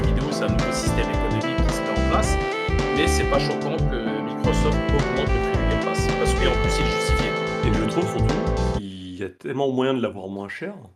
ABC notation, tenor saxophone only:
X:1
M:4/4
L:1/16
Q:"Swing 16ths" 1/4=109
K:Ador
V:1 name="Tenor saxophone"
z4 C3/2 E/2 D4 E3/2 _E/2 =E4 | G2 A G8 z4 z | D2 E2 F2 G2 E2 G4 A2- | A12- A2 z2 |]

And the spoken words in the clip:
vidéo, c'est un nouveau système économique qui se met en place. Mais c'est pas choquant que Microsoft augmente le prix du Game Pass parce qu'en Et- plus, il est justifié. Et je trouve surtout qu'il y a tellement moyen de l'avoir moins cher.